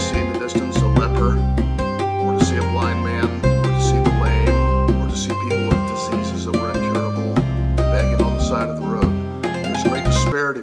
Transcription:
Already playing: C3 F3 G#3 C4 F4 G#4 C5
0.13 F2 G#3 C4 F4, high bongo
0.34 muted steel-string acoustic guitar stroke, high bongo
0.54 G#3 C4 F4 C5, high bongo
0.75 C2 C3 F3 G#3 C4 F4, high bongo
0.96 G4, low bongo
1.16 C3 D#3 G3 C4 G4, high bongo
1.37 G3 C4 G4
1.57 C3 D#3 G3 C4 G4, high bongo
1.78 G2 G3 C4 G4 C5
1.99 G4, muted steel-string acoustic guitar stroke, high bongo
2.19 G3 C4 G4
2.39 F2 C3 D#3 G3 C4 G4 G#4, high bongo, low bongo
2.61 A#4
2.81 C3 F3 G#3 C4 F4 C5, high bongo
3.02 G#3 C4 F4
3.22 C3 F3 G#3 C4 F4, high bongo
3.43 C2 G#3 C4 F4 C5, high bongo
3.64 G4, muted steel-string acoustic guitar stroke, high bongo
3.84 G#3 C4 F4, high bongo
4.04 C2 C3 F3 G#3 C4 F4 G#4, high bongo, low bongo
4.26 A#4, high bongo
4.46 C3 D#3 G3 C4 G4 C5, high bongo
4.67 G3 C4 G4
4.88 C3 D#3 G3 C4 G4, high bongo
5.08 G2 G3 C4 G4
5.29 C5, muted steel-string acoustic guitar stroke, high bongo
5.50 G3 C4 G4 A#4
5.70 F2 C3 D#3 G3 C4 G4 C5, high bongo, low bongo
6.11 C3 F3 G#3 C4 F4, high bongo
6.32 G#3 C4 F4
6.53 C3 F3 G#3 C4 F4 D5, high bongo
6.74 G#2 G#3 C4 F4 C5, high bongo
6.95 D5, muted steel-string acoustic guitar stroke, high bongo
7.16 G#3 C4 F4, high bongo
7.36 C2 C3 F3 G#3 C4 F4, high bongo, low bongo
7.57 high bongo
7.77 C3 D#3 G3 C4 G4 D#5, high bongo
7.98 G3 C4 G4 D5
8.18 C3 D#3 G3 C4 G4 D#5, high bongo
8.39 D#2 G3 C4 G4
8.60 muted steel-string acoustic guitar stroke, high bongo
8.81 G3 C4 G4
9.01 F2 C3 D#3 G3 C4 G4, high bongo, low bongo
9.43 C3 F3 G#3 C4 F4 G#4, high bongo
9.54 C5
9.64 G#3 C4 F4 F5
9.74 G#5
9.84 C3 F3 G#3 C4 F4 G5, high bongo
9.95 F5
10.04 C2 G#3 C4 F4 D#5, high bongo
10.16 C5
10.26 muted steel-string acoustic guitar stroke, high bongo

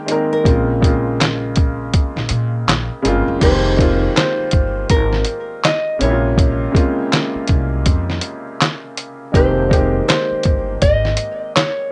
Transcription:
Already playing: D#3 G#3 A#3 C4 G#4 G5
0.06 D#3 G#3 A#3 C4, closed hi-hat
0.11 A#4
0.33 A#4
0.43 A#1 C#3 G#3 A#3 C4, kick, closed hi-hat
0.49 F4
0.81 C#3 G#3 A#3 C4, kick, closed hi-hat
0.86 F4
1.21 snare, clap, closed hi-hat
1.56 kick, closed hi-hat
1.94 kick, closed hi-hat
2.16 A#1, snare
2.29 A#2, closed hi-hat
2.68 A#1, snare, clap, closed hi-hat
3.02 G1 C#3 G#3 A#3 C4, closed hi-hat
3.08 F4
3.28 F#1
3.39 F1 D#3 G#3 A#3 C4 C5, kick, closed hi-hat, crash
3.45 G4
3.76 D#3 G#3 A#3 C4, kick
3.81 F4, closed hi-hat
4.17 C5, snare, clap, closed hi-hat
4.39 muted upright bass stroke
4.51 G1, kick, closed hi-hat
4.90 G#1 A#4, kick, closed hi-hat
5.13 snare
5.25 closed hi-hat
5.65 D#5, snare, clap, closed hi-hat
5.99 A#1 C3 C#3 G#3 A#3 C#5, closed hi-hat
6.04 E4
6.10 F4
6.38 kick, closed hi-hat
6.72 G#3 A#3 C4 C#4, kick
6.76 F4, closed hi-hat
7.13 snare, clap, closed hi-hat
7.35 muted upright bass stroke
7.48 C2, kick, closed hi-hat
7.86 F2, kick, closed hi-hat
8.10 snare
8.21 closed hi-hat
8.62 snare, clap, closed hi-hat
8.97 closed hi-hat
9.32 F1 D#3 G#3 A#3 C4 C5, kick, closed hi-hat
9.37 G4
9.68 D#3 G#3 A#3 C4, kick
9.73 G4, closed hi-hat
10.08 C5, snare, clap, closed hi-hat
10.31 muted upright bass stroke
10.43 G1, kick, closed hi-hat
10.82 G#1 D#5, kick, closed hi-hat
11.05 snare
11.17 closed hi-hat
11.56 C#5, snare, clap, closed hi-hat

